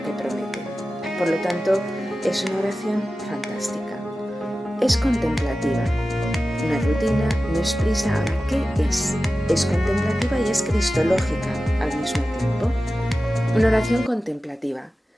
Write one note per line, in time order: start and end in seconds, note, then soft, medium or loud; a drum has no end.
0.00 0.05 G#3 medium
0.00 0.17 F4 medium
0.00 1.80 F4 medium
0.00 0.42 G#4 medium
0.00 0.66 C#5 medium
0.00 1.80 F5 medium
0.00 3.73 G#5 medium
0.05 0.12 G#3 loud
0.05 0.30 A#3 medium
0.17 0.29 F4 medium
0.29 0.78 G#3 medium
0.29 0.37 G#3 loud
0.29 shaker medium
0.42 0.48 G#4 medium
0.54 0.61 G#3 medium
0.54 finger snap medium
0.66 0.77 C#5 loud
0.78 0.90 G#3 medium
0.78 shaker medium
0.90 1.02 F4 medium
1.01 1.09 G#3 medium
1.01 1.52 D#4 loud
1.01 2.95 F#4 medium
1.14 1.26 F#4 medium
1.26 1.38 G#3 medium
1.26 shaker medium
1.39 1.50 G#4 medium
1.50 1.58 G#3 loud
1.50 2.00 C#4 loud
1.50 finger snap medium
1.63 1.74 C#4 medium
1.74 1.81 G#3 loud
1.74 shaker medium
1.85 1.93 F#4 medium
1.85 3.73 A#5 medium
1.98 2.05 G#3 medium
1.98 2.49 C4 loud
2.11 2.22 G#4 loud
2.23 2.34 G#3 loud
2.23 shaker medium
2.35 2.46 C#4 medium
2.46 2.54 G#3 medium
2.46 2.95 A#3 loud
2.46 finger snap medium
2.59 2.71 F#4 medium
2.71 2.83 G#3 medium
2.71 shaker medium
2.83 2.95 G#4 medium
2.95 3.02 G#3 loud
2.95 3.88 G#3 medium
3.07 3.19 F4 medium
3.19 3.26 G#3 loud
3.19 shaker medium
3.32 3.39 G#4 medium
3.44 3.51 G#3 medium
3.44 finger snap medium
3.56 3.68 C5 loud
3.68 3.80 G#3 loud
3.68 shaker medium
3.80 3.92 F4 medium
3.92 3.99 G#3 medium
4.04 4.16 G#4 medium
4.16 4.28 G#3 medium
4.28 4.40 C5 medium
4.41 4.48 G#3 loud
4.53 4.64 F4 medium
4.65 4.72 G#3 loud
4.77 4.84 G#4 medium
4.89 6.76 A#1 loud
4.89 4.96 A#3 medium
4.89 7.60 A#3 medium
4.89 5.40 A#3 loud
4.89 kick loud
4.89 shaker soft
4.98 5.13 F4 medium
4.98 7.60 A#4 medium
5.13 5.20 A#3 medium
5.13 shaker medium
5.26 5.33 A#4 medium
5.34 5.45 A#3 medium
5.34 10.70 C#5 medium
5.34 finger snap loud
5.34 kick loud
5.34 shaker soft
5.38 5.88 C#4 loud
5.50 5.61 C#5 loud
5.62 5.73 A#3 medium
5.62 shaker medium
5.74 5.85 F4 medium
5.74 shaker soft
5.86 5.93 A#3 medium
5.86 6.36 F4 loud
5.86 kick loud
5.86 shaker soft
5.98 6.10 A#4 medium
6.10 6.22 A#3 medium
6.10 shaker medium
6.22 6.34 C#5 medium
6.22 shaker soft
6.34 6.41 A#3 loud
6.34 6.85 D#4 loud
6.34 finger snap loud
6.34 kick loud
6.34 shaker soft
6.47 6.58 F4 medium
6.58 6.66 A#3 loud
6.58 shaker medium
6.71 6.78 A#4 medium
6.82 6.90 G#3 medium
6.82 9.36 C#4 medium
6.82 7.31 C#4 loud
6.82 kick loud
6.82 shaker soft
6.95 7.07 C#5 loud
7.07 7.48 C#2 loud
7.07 7.19 G#3 loud
7.07 shaker medium
7.19 7.31 F4 medium
7.31 7.38 G#3 medium
7.31 8.53 C#4 loud
7.31 finger snap loud
7.31 kick loud
7.31 shaker soft
7.43 7.55 G#4 medium
7.51 7.66 G#3 medium
7.51 11.48 G#5 medium
7.51 shaker medium
7.67 7.79 C#5 medium
7.67 shaker soft
7.79 7.86 G#3 loud
7.79 kick loud
7.79 shaker soft
7.91 8.03 F4 medium
8.03 8.19 G#1 medium
8.03 8.10 G#3 loud
8.03 shaker medium
8.15 8.22 G#4 medium
8.15 shaker soft
8.27 8.69 C#2 medium
8.27 8.34 G#3 medium
8.27 finger snap loud
8.27 kick loud
8.27 shaker soft
8.40 8.51 C#5 loud
8.51 8.63 G#3 medium
8.51 8.76 A#3 medium
8.51 shaker medium
8.64 8.76 F4 medium
8.76 10.63 F#1 loud
8.76 8.83 G#3 medium
8.76 9.27 A#3 loud
8.76 10.70 F#4 medium
8.76 kick loud
8.76 shaker soft
8.88 9.00 F#4 medium
9.00 9.12 G#3 medium
9.00 shaker medium
9.12 9.24 G#4 medium
9.24 9.31 G#3 loud
9.24 9.75 C#4 loud
9.24 finger snap medium
9.24 kick loud
9.24 shaker soft
9.35 9.48 C#4 medium
9.35 11.47 A#5 medium
9.48 9.55 G#3 loud
9.48 shaker medium
9.61 9.68 F#4 medium
9.61 shaker soft
9.72 9.80 G#3 medium
9.72 10.23 F#4 loud
9.72 kick loud
9.72 shaker soft
9.85 9.96 G#4 loud
9.97 10.09 G#3 loud
9.97 shaker medium
10.10 10.21 C#4 medium
10.10 shaker soft
10.21 10.28 G#3 medium
10.21 10.70 C#4 loud
10.21 finger snap medium
10.21 kick loud
10.21 shaker soft
10.34 10.45 F#4 medium
10.45 10.57 G#3 medium
10.45 shaker medium
10.58 10.69 G#4 medium
10.70 10.77 G#3 loud
10.70 11.20 F4 loud
10.70 13.41 G#4 medium
10.70 kick loud
10.70 shaker soft
10.76 12.63 C5 loud
10.82 10.93 F4 medium
10.89 14.06 F5 medium
10.94 11.36 F1 loud
10.94 11.01 G#3 medium
10.94 shaker medium
11.06 11.13 G#4 medium
11.18 11.25 G#3 medium
11.18 12.41 C4 loud
11.18 finger snap loud
11.18 kick loud
11.18 shaker soft
11.30 11.42 C5 loud
11.42 11.54 G#3 loud
11.42 shaker medium
11.54 11.66 F4 medium
11.54 shaker soft
11.66 11.73 G#3 medium
11.66 kick loud
11.66 shaker soft
11.78 11.90 G#4 medium
11.90 12.02 G#5 medium
11.90 shaker medium
12.03 12.14 F4 loud
12.03 shaker soft
12.15 12.26 C5 medium
12.15 finger snap medium
12.15 kick loud
12.15 shaker soft
12.28 12.38 C5 medium
12.39 12.55 A#1 loud
12.39 12.63 A#3 medium
12.39 12.46 C5 medium
12.39 shaker medium
12.52 12.58 G#3 medium
12.63 14.06 A#1 loud
12.63 14.06 A#3 medium
12.63 12.70 A#3 medium
12.63 13.13 A#3 loud
12.63 14.06 A#4 medium
12.63 kick loud
12.63 shaker soft
12.75 12.87 F4 medium
12.87 12.94 A#3 medium
12.87 shaker medium
12.99 13.06 A#4 medium
13.11 13.18 A#3 medium
13.11 13.62 C#4 loud
13.11 14.06 C#5 medium
13.11 finger snap medium
13.11 kick loud
13.11 shaker soft
13.24 13.35 C#5 loud
13.35 13.47 A#3 loud
13.35 shaker medium
13.47 13.59 F4 medium
13.47 shaker soft
13.60 13.67 A#3 medium
13.60 14.06 F4 loud
13.60 kick loud
13.60 shaker soft
13.72 13.83 A#4 medium
13.83 13.95 A#3 medium
13.83 shaker medium
13.96 14.06 C#5 medium
13.96 shaker soft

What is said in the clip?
que prometen. Por lo tanto, es una oración fantástica. Es contemplativa, no es rutina, no es prisa. Ahora, ¿qué es? Es contemplativa y es cristológica al mismo tiempo. Una oración contemplativa,